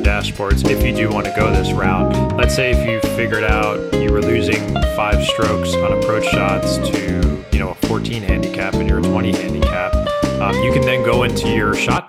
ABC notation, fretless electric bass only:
X:1
M:4/4
L:1/16
Q:"Swing 16ths" 1/4=100
K:Abmix
V:1 name="Fretless electric bass" clef=bass
A,,,2 z C,, A,,,4 z G,,,3 G,,, C,,2 z | [K:Db] D,, z D,, z A,,,2 z A,,, z2 D,,2 F,,2 z D,, | z2 D,, z F,,3 A,,, z2 C,,2 C,,2 z F,, | =D,, z D,, z =A,,,2 z A,,, z2 D,,2 ^F,,2 z D,, |
A,,, z A,,, z C,,3 E,, z2 =G,,,2 G,,,2 z C,, |]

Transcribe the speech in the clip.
dashboards. If you do want to go this route let's say if you figured out you were losing five strokes on approach shots to you know a 14 handicap and you're a 20 handicap um, you can then go into your shot